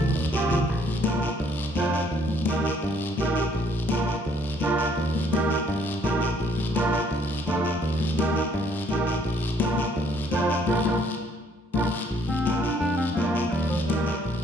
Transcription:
0.00 0.11 C2 loud
0.00 0.29 A4 loud
0.15 0.31 D#2 medium
0.33 0.49 D2 medium
0.33 0.58 C4 medium
0.33 0.58 F4 medium
0.33 0.58 G4 medium
0.33 short guiro medium
0.50 0.67 C2 medium
0.50 low conga medium
0.50 short guiro medium
0.68 1.26 A#1 medium
0.68 high conga soft
0.68 long guiro medium
0.87 high conga medium
1.03 1.29 D4 medium
1.03 1.29 F4 medium
1.03 1.30 A#4 medium
1.03 high conga medium
1.03 short guiro medium
1.22 short guiro medium
1.40 1.69 D2 medium
1.40 high conga soft
1.40 long guiro medium
1.75 2.05 F2 medium
1.75 2.01 D4 medium
1.75 2.01 F4 medium
1.75 2.01 C5 medium
1.75 high conga medium
1.75 short guiro medium
1.94 short guiro medium
2.11 2.69 D#2 medium
2.11 high conga soft
2.11 long guiro medium
2.28 high conga medium
2.46 2.72 D#4 medium
2.46 2.72 G4 medium
2.46 2.73 A#4 medium
2.46 high conga medium
2.46 short guiro medium
2.65 short guiro medium
2.82 3.12 G2 medium
2.82 high conga soft
2.82 long guiro medium
3.18 3.47 A#1 medium
3.18 3.44 D#4 medium
3.18 3.44 G4 medium
3.18 3.44 A#4 medium
3.18 high conga medium
3.18 short guiro medium
3.36 short guiro medium
3.53 4.11 A#1 medium
3.53 high conga soft
3.53 long guiro medium
3.89 4.15 D4 medium
3.89 4.15 F4 medium
3.89 4.15 A#4 medium
3.89 high conga medium
3.89 short guiro medium
4.07 short guiro medium
4.25 4.55 D2 medium
4.25 high conga soft
4.25 long guiro medium
4.60 4.90 D2 medium
4.60 4.86 D4 medium
4.60 4.86 F4 medium
4.60 4.87 A#4 loud
4.60 high conga medium
4.60 short guiro medium
4.78 short guiro medium
4.96 5.54 D#2 medium
4.96 high conga soft
4.96 long guiro medium
5.15 high conga medium
5.32 5.57 D#4 medium
5.32 5.58 G4 medium
5.32 5.58 A#4 medium
5.32 high conga loud
5.32 short guiro medium
5.50 short guiro medium
5.68 5.97 G2 medium
5.68 high conga soft
5.68 long guiro medium
6.03 6.32 A#1 medium
6.03 6.28 D#4 medium
6.03 6.29 G4 medium
6.03 6.29 A#4 medium
6.03 high conga medium
6.03 short guiro medium
6.21 short guiro medium
6.39 6.97 A#1 medium
6.39 high conga soft
6.39 long guiro medium
6.58 high conga medium
6.75 7.00 D4 medium
6.75 7.00 F4 medium
6.75 7.01 A#4 medium
6.75 high conga medium
6.75 short guiro medium
6.93 short guiro medium
7.11 7.40 D2 medium
7.11 high conga soft
7.11 long guiro medium
7.46 7.76 F2 medium
7.46 7.72 D4 medium
7.46 7.72 F4 medium
7.46 7.72 A4 medium
7.46 high conga medium
7.46 short guiro medium
7.65 short guiro medium
7.82 8.39 D#2 medium
7.82 high conga soft
7.82 long guiro medium
8.01 high conga medium
8.18 8.43 D#4 medium
8.18 8.43 G4 medium
8.18 8.43 A#4 medium
8.18 high conga loud
8.18 short guiro medium
8.36 short guiro medium
8.54 8.82 G2 medium
8.54 high conga soft
8.54 long guiro medium
8.89 9.19 A#1 medium
8.89 9.14 D#4 medium
8.89 9.15 G4 medium
8.89 9.15 A#4 medium
8.89 high conga medium
8.89 short guiro medium
9.07 short guiro medium
9.24 9.82 A#1 medium
9.24 high conga soft
9.24 long guiro medium
9.60 9.86 D4 medium
9.60 9.86 F4 medium
9.60 9.86 A#4 medium
9.60 high conga loud
9.60 short guiro medium
9.78 high conga medium
9.78 short guiro medium
9.96 10.25 D2 medium
9.96 high conga soft
9.96 long guiro medium
10.31 10.61 F2 medium
10.31 10.57 D4 medium
10.31 10.57 F4 medium
10.31 10.57 C5 medium
10.31 high conga medium
10.31 short guiro medium
10.50 short guiro medium
10.67 10.81 A#1 loud
10.67 10.80 D4 loud
10.67 10.80 F4 medium
10.67 10.79 A#4 loud
10.67 high conga medium
10.67 long guiro medium
10.85 10.99 A#1 loud
10.85 10.97 D4 medium
10.85 10.97 F4 medium
10.85 10.97 A#4 medium
10.85 high conga medium
10.85 long guiro medium
11.74 11.88 A#1 medium
11.74 11.86 D4 medium
11.74 11.87 F4 medium
11.74 11.87 A#4 medium
11.74 high conga medium
11.74 long guiro medium
12.09 12.68 A#1 medium
12.09 high conga soft
12.09 long guiro medium
12.28 12.63 C4 medium
12.28 high conga medium
12.45 12.71 D4 medium
12.45 12.71 F4 medium
12.45 12.71 A#4 medium
12.45 high conga medium
12.45 short guiro medium
12.61 12.78 D4 medium
12.61 high conga medium
12.61 short guiro medium
12.79 13.10 F2 medium
12.79 12.96 D4 loud
12.79 high conga soft
12.79 long guiro medium
12.97 13.06 C4 medium
13.14 13.46 F2 medium
13.14 13.52 A#3 medium
13.14 13.42 D4 medium
13.14 13.42 F4 medium
13.14 13.43 A#4 medium
13.14 high conga medium
13.14 short guiro medium
13.35 short guiro medium
13.50 14.10 D#2 medium
13.50 13.69 G3 medium
13.50 high conga soft
13.50 long guiro medium
13.69 13.78 F3 medium
13.69 high conga medium
13.87 14.43 G3 medium
13.87 14.14 D#4 medium
13.87 14.14 G4 medium
13.87 14.14 A#4 medium
13.87 high conga medium
13.87 short guiro medium
14.06 high conga medium
14.06 short guiro medium
14.24 14.43 A#1 medium
14.24 high conga soft
14.24 long guiro medium

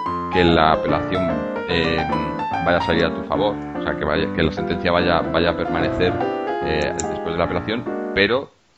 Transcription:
0.06 0.41 F2 medium
0.06 0.32 C6 medium
0.33 0.46 G#5 loud
0.47 0.75 F3 medium
0.47 0.75 G#3 medium
0.47 0.76 D#4 medium
0.47 0.73 F5 medium
0.74 0.88 C5 medium
0.88 1.23 A#1 medium
0.88 1.23 D3 medium
0.88 1.14 D5 medium
1.14 1.28 E5 loud
1.27 1.56 G#3 medium
1.27 1.57 A#3 medium
1.27 1.57 C4 medium
1.27 1.57 D4 medium
1.27 1.55 C5 medium
1.56 1.69 A#4 medium
1.69 2.05 C2 medium
1.69 1.83 B4 medium
1.84 1.97 D5 medium
1.98 2.11 G5 loud
2.09 2.38 E3 medium
2.09 2.38 A3 medium
2.09 2.38 B3 medium
2.09 2.38 C4 medium
2.09 2.38 D4 medium
2.09 2.37 B5 loud
2.39 2.52 A5 loud
2.51 2.87 A1 medium
2.51 2.78 G5 loud
2.80 2.88 A#5 loud
2.92 3.20 G3 medium
2.92 3.21 A3 medium
2.92 3.21 A#3 medium
2.92 3.21 C#4 medium
3.34 3.69 D2 medium
3.34 3.69 D3 medium
3.74 4.03 F3 medium
3.74 4.03 C4 medium
3.74 4.03 D4 medium
4.15 4.51 G2 medium
4.15 4.51 B3 medium
4.57 4.85 G3 medium
4.57 4.85 B3 medium
4.57 4.85 F4 medium
4.97 5.33 C2 medium
4.97 5.24 B3 medium
4.97 5.23 D4 medium
5.25 5.37 C4 medium
5.25 5.37 E4 medium
5.38 5.67 B3 medium
5.38 5.67 C4 soft
5.38 5.66 D4 soft
5.38 5.67 E4 medium
5.65 5.80 D4 medium
5.65 5.80 F4 medium
5.79 6.15 G1 medium
5.79 6.15 B2 medium
5.79 6.05 C4 medium
5.79 6.07 E4 medium
6.06 6.19 D4 medium
6.06 6.21 F4 medium
6.20 6.49 B3 medium
6.20 6.49 C4 medium
6.20 6.49 D4 medium
6.20 6.49 E4 medium
6.20 6.46 G4 loud
6.47 7.02 F4 medium
6.47 7.67 G#4 medium
6.61 6.97 F2 medium
7.03 7.31 G#3 soft
7.03 7.32 D#4 soft
7.03 7.32 F4 soft
7.03 7.32 G4 medium
7.44 7.80 A#1 medium
7.86 8.14 G#3 medium
7.86 8.14 A#3 soft
7.86 8.14 D4 soft
7.86 8.15 F#4 medium

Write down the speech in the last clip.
que la apelación vaya a salir a tu favor o sea que vaya que la sentencia vaya vaya a permanecer después de la apelación pero